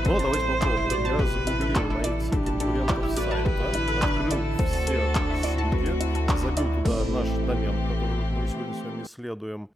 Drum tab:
CC |----------------|----------------|----------------|x---------------|
HH |xxx-x-x---xxx-x-|xxx-x-x---xxx-x-|xxx-x-x--xxxx-x-|----------------|
CP |----x-------x---|----x-------x---|----x-------x---|----------------|
BD |o---o---o---o---|o---o---o---o---|o---o---o---o---|o---------------|